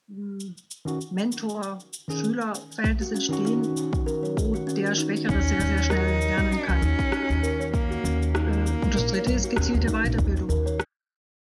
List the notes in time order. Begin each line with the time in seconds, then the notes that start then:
0.40 cabasa
0.57 cabasa
0.71 cabasa
0.85 D#3 C#4 F#4, cabasa
1.01 cabasa
1.18 cabasa
1.32 cabasa
1.49 cabasa
1.63 cabasa
1.80 cabasa
1.93 cabasa
2.08 D#3 C#4 G#4, cabasa
2.24 cabasa
2.41 cabasa
2.55 cabasa
2.72 cabasa
2.84 kick, cabasa
3.01 F#4, cabasa
3.14 C#4, cabasa
3.29 D#3 C#4 F#4, cabasa
3.45 D#4, cabasa
3.63 cabasa
3.77 cabasa
3.93 kick, cabasa
4.06 A#4, cabasa
4.23 C#5, cabasa
4.37 kick, cabasa
4.54 F#4, cabasa
4.67 C#4, cabasa
4.86 cabasa
4.98 D#4, cabasa
5.16 cabasa
5.28 D#2 C#4 D#4, kick, cabasa
5.47 cabasa
5.59 D#2, cabasa
5.77 cabasa
5.90 D#4 A#4, cross-stick, cabasa
6.07 C#5, cabasa
6.21 cabasa
6.37 F#4, kick, cabasa
6.51 C#4, cabasa
6.68 C#2, cabasa
6.82 D#2 D#4, cabasa
6.99 kick, cabasa
7.12 cross-stick, cabasa
7.29 D#2, cabasa
7.43 A#4, cabasa
7.60 C#5, cabasa
7.73 A#3, kick, cabasa
7.91 F#4, cabasa
8.04 D#2 C#4, cabasa
8.22 cabasa
8.35 A#3 D#4, cross-stick, cabasa
8.53 cabasa
8.67 cabasa
8.82 kick, cabasa
8.96 A#1 A#4, cabasa
9.13 C#5, cabasa
9.27 F#2, kick, cabasa
9.44 F#4, cabasa
9.56 D#2 C#4, cross-stick, cabasa
9.74 D#2, cabasa
9.88 D#4, kick, cabasa
10.04 A#1, cabasa
10.18 D#2, kick, cabasa
10.36 cabasa
10.49 D#2 A#4, cabasa
10.66 C#5, cabasa
10.80 C#4, cross-stick, cabasa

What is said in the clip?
hm, Mentor-Schüler-Verhältnis entstehen, wo der Schwächere sehr, sehr schnell lernen kann. Äh, und das dritte ist gezielte Weiterbildung,